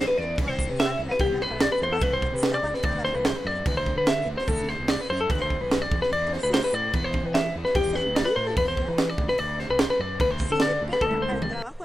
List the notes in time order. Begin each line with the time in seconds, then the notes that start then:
0.07 B4
0.18 E2 D5
0.38 C2 B4, kick, crash
0.48 C5
0.59 kick
0.69 C3 B4
0.79 E5, snare, crash
0.99 C2
1.10 B4, snare
1.19 C2 G4, kick, crash
1.41 B4, snare
1.50 B1
1.60 D5, snare, crash
1.72 B4
1.82 E2 C5
1.93 A4
2.01 C2 B4, kick, crash
2.14 C5
2.22 kick
2.32 C3 B4
2.43 snare, crash
2.54 D5
2.63 C#2
2.74 B4, snare
2.83 D2 D5, kick, crash
3.05 C5, snare
3.15 C2 B4
3.25 C5, snare, crash
3.36 B4
3.45 F#2 D5
3.66 D2 B4, kick, crash
3.77 C5
3.86 kick
3.96 D3 B4
4.07 E5, snare, crash
4.26 D2
4.38 C5, snare
4.47 D2 A4, kick, crash
4.69 C5, snare
4.79 C2
4.88 D5, snare, crash
5.01 B4
5.10 F#2 C5
5.21 A4
5.30 D2 B4, kick, crash
5.42 C5
5.50 kick
5.61 B1 B4
5.71 snare, crash
5.82 D5
5.91 E2, kick
6.02 B4, snare
6.12 E2 D5, crash
6.33 C5, snare
6.43 D2 B4
6.53 C5, snare, crash
6.64 B4
6.73 A2 D5
6.93 E2 B4, kick, crash
7.04 C5
7.14 kick
7.24 E3 B4
7.34 E5, snare, crash
7.56 E2
7.65 B4, snare
7.75 E2 G4, kick, crash
7.95 B4, snare
8.06 D2
8.15 D5, snare, crash
8.25 B4
8.36 A2 C5
8.47 A4
8.56 E2 B4, kick, crash
8.68 C5
8.77 kick
8.88 E3 B4
8.98 snare, crash
9.10 D5
9.18 D2, kick
9.28 B4, snare
9.38 D2 D5, crash
9.59 C5, snare
9.69 C2 B4
9.79 C5, snare, crash
9.90 B4
9.99 F#2 D5
10.20 D2 B4, kick, crash
10.31 C5
10.40 kick
10.50 D3 A4
10.59 D5, snare, crash
10.81 D2
10.92 B4, snare
11.01 D2 A4, kick
11.11 high tom
11.22 C5
11.31 C2, high tom
11.42 D5, mid tom
11.53 B4